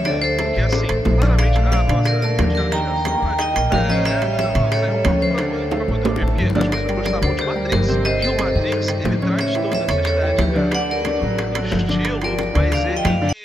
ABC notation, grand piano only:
X:1
M:4/4
L:1/8
Q:1/4=180
K:Dphr
V:1 name="Grand piano"
[D,Dd]2 [A,Aa]2 [Ddd'] [A,Aa]2 [D,Dd]- | [D,Dd] [A,Aa]2 [D,Dd]2 [A,Aa] [D,Dd]2 | [E,Ee]2 [B,Bb]2 [Eee'] [B,Bb]2 [^C,^C^c]- | [^C,^C^c] [G,Gg]2 [C,Cc]2 [G,Gg] [C,Cc]2 |
[D,Dd]2 [A,Aa]2 [Ddd'] [A,Aa]2 [D,Dd] | [K:Gm] z [G,GB] [G,GB] [D,Dd]2 [G,GB]2 [C,Cc] | [C,Cc]2 [C,Cc] [E,EG]2 [E,EG]2 [^C,^C^c]- | [^C,^C^c] [=E,=EG] [E,EG] [C,Cc]2 [E,EG]2 [D,Dd] |
[D,Dd]2 [D,Dd] [^F,^F]2 [F,FA]2 [D,Dd]- | [D,Dd] [F,FG] [F,FG] [D,Dd]2 [F,FG]2 [D,Dd] |]